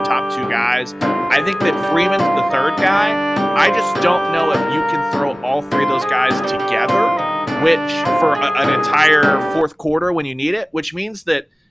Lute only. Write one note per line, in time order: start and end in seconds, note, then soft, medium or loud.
0.00 0.69 G3 medium
1.02 1.30 F3 medium
1.31 1.58 G#3 medium
1.61 1.72 G3 medium
1.73 1.82 G3 medium
1.83 2.04 G3 medium
2.06 2.19 G3 medium
2.20 2.80 F3 medium
2.78 3.39 D3 medium
3.36 3.65 G3 medium
3.66 3.96 F3 medium
3.96 4.39 G3 medium
4.39 4.54 G#3 medium
4.53 5.38 A#3 medium
5.72 6.01 F3 medium
6.01 6.30 G#3 medium
6.31 6.42 G3 medium
6.44 6.58 G3 medium
6.59 6.88 G3 medium
6.89 7.19 F3 medium
7.19 7.46 D#3 medium
7.48 8.08 D3 medium
8.05 8.34 F3 medium
8.35 8.63 G#3 medium
8.65 9.19 G#3 medium
9.23 9.61 G3 medium